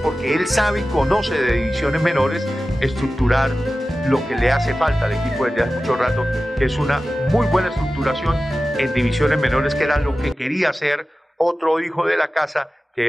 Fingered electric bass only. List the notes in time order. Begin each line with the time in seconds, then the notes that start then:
Already playing: F1
0.50 C2
0.99 F1
1.49 C2
2.19 G2
2.68 C2
3.19 A1
3.89 E2
4.40 A1
4.89 A1
5.59 E2
6.09 A1
6.57 D2
7.27 A1
7.76 D2
8.25 D2
8.97 A1
9.45 D2
9.95 C2